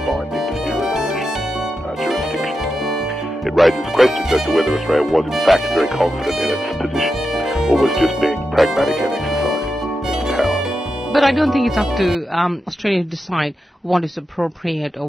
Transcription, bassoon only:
Already playing: D3
0.31 D3
0.51 D#3
0.64 F#3
0.78 G3
0.92 A3
1.08 G3
1.22 A3
1.35 F#3
1.98 C3
2.13 D3
2.25 D#3
2.38 C3
2.58 D3
2.72 D3
6.93 D3
7.14 D#3
7.55 A#2
7.76 C3
7.85 D3
7.95 F#3
8.58 C3
8.78 D3
8.87 D#3
8.98 C3
9.12 D#3
9.19 D3
10.03 F#3
10.13 E3
10.23 D3
10.36 D3
10.58 C#3
10.65 B2
11.68 F#3
11.79 E3
11.88 D3
11.98 E3
12.07 F#3

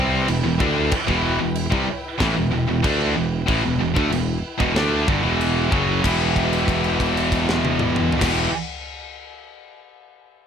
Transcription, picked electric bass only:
Already playing: C2
0.30 E1
0.46 E1
0.60 D2
1.08 E1
1.41 E1
1.72 C2
1.89 muted picked electric bass stroke
2.20 A1
2.37 E1
2.53 E1
2.69 E1
2.85 D2
3.17 E1
3.49 A1
3.64 E1
3.80 E1
3.97 D2
4.11 E1
4.60 E1
4.75 D2
5.08 G1
5.23 E1
5.72 F#1
6.04 E1
8.21 E1

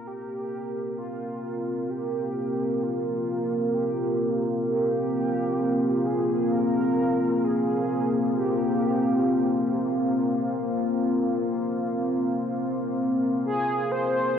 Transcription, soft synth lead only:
0.07 G4
0.98 F4
1.90 G4
2.83 F4
3.74 G4
4.66 G4
6.06 G#4
6.52 A#4
7.44 G#4
8.36 G4
13.46 G#4
13.91 C5

